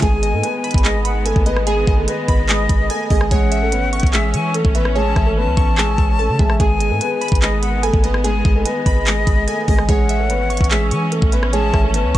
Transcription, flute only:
0.02 G#5
0.84 D#5
1.05 F#5
1.66 G#5
2.08 D#5
3.31 F#5
4.13 E5
4.34 G#5
4.96 A5
5.36 A5
6.60 G#5
7.42 D#5
7.62 F#5
8.24 G#5
8.65 D#5
9.89 F#5
10.71 E5
10.91 G#5
11.53 A5
11.94 A5

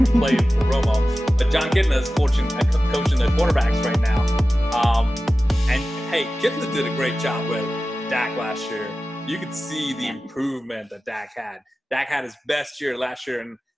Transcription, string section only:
Already playing: E3 G#3 B3 G#4 B4
2.17 F3 A3 D4 A4 D5
5.50 E3 A3 C#4 A4 C#5

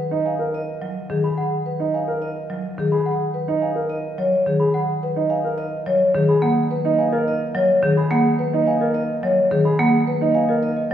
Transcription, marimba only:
0.82 F#3
1.10 D#3
2.50 F#3
2.78 D#3
4.18 F#3
4.46 D#3
5.86 F#3
6.15 D#3
6.42 A#3
7.55 F#3
7.83 D#3
8.11 A#3
9.23 F#3
9.51 D#3
9.79 A#3

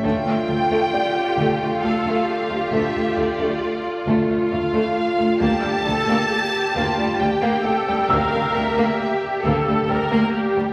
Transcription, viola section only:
0.93 G4
1.82 A4
2.27 G4
3.61 F4
5.41 G4
5.87 A4
6.31 G4
6.76 F4
7.21 G4
7.65 A4
8.10 A#4
8.99 G4
9.43 A4
9.89 A#4
10.33 G4

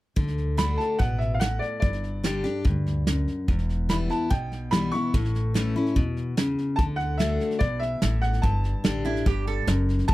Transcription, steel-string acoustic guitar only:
0.16 D3
0.57 D3 A3 D4 F#4
0.99 B2
1.41 A2
1.82 G2
2.23 D3 G3 D4 G4
2.44 D4 G4
2.65 G2
3.07 F#2
3.48 E2
3.89 E3 G3 B3 E4
4.10 B3 E4
4.30 B2
4.71 E3 G3 B3 E4
4.93 B3 E4
5.14 A2
5.54 E3 A3 C#4 E4
5.76 C#4 E4
5.96 B2
6.37 C#3
6.79 D3
7.19 D3 A3 D4 F#4
7.61 B2
8.02 A2
8.44 G2
8.84 D3 G3 D4 G4
9.05 D4 G4
9.26 G2
9.67 F#2
10.08 E2

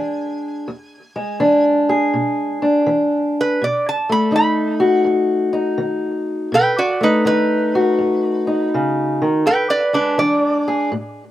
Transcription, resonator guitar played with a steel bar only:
Already playing: G#5
3.41 B4
3.64 D5
3.89 A5
4.12 B5
4.36 B5
6.54 B4 G5
6.78 F#4 D5
7.03 D#4 B4
7.27 B4
9.47 B4 G5
9.70 B4 D5
9.94 D4 B4
10.19 D5

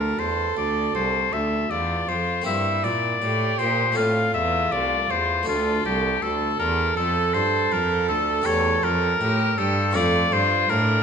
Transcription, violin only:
Already playing: A4
1.71 F4
2.46 E4
3.21 G4
3.97 F4
5.48 A4
6.23 A4
9.21 G4
9.58 G4
9.95 F4
10.69 D4

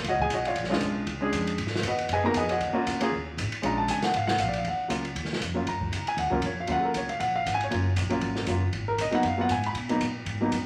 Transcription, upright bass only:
0.04 C#2
0.30 B1
0.56 A#1
0.81 B1
1.07 C#2
1.32 F2
1.59 G#2
1.83 D#2
2.09 F#2
2.35 F2
2.60 D#2
2.75 muted upright bass stroke
2.86 C#2
3.01 muted upright bass stroke
3.12 D#2
3.37 G#1
3.51 muted upright bass stroke
3.63 A#1
3.88 C#2
4.14 G#1
4.39 A#1
4.64 D#2
4.79 muted upright bass stroke
4.90 C#2
5.15 D#2
5.41 F2
5.67 F#2
5.92 C#2
6.07 muted upright bass stroke
6.17 D#2
6.25 C#2
6.33 A#1
6.42 F2
6.68 D#2
6.83 muted upright bass stroke
6.94 C#2
7.20 A#1
7.46 G#1
7.71 F#1
7.96 A#1
8.21 G#1
8.47 F#1
8.73 G#1
8.98 B1
9.13 muted upright bass stroke
9.23 F#2
9.49 G#2
9.74 B2
10.01 A#2
10.26 G#2
10.52 F#2

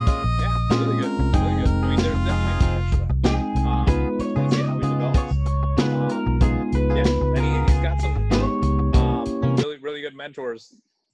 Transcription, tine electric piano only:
0.70 G#3 C4 C#4 F4
1.33 G#3 C4 D#4 G5
3.23 G#3 C4 D#4 G5
3.87 G#3 B3 D#4 F4
5.78 G#3 B3 D#4 F4
6.41 G#3 B3 D#4 F4
8.30 G#3 B3 D#4 G4
8.95 A#3 C#4 E4 G4

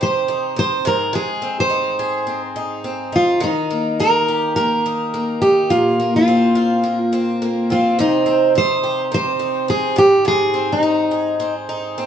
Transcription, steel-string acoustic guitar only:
0.03 C5
0.59 C5
0.87 A#4
1.15 G#4
1.60 C5
3.16 F4
3.44 D#4
4.00 A#4
4.56 A#4
5.42 G4
5.70 F4
6.16 F4
7.72 F4
8.00 D#4
8.58 C5
9.14 C5
9.70 G#4
9.98 G4
10.28 G#4
10.72 D#4

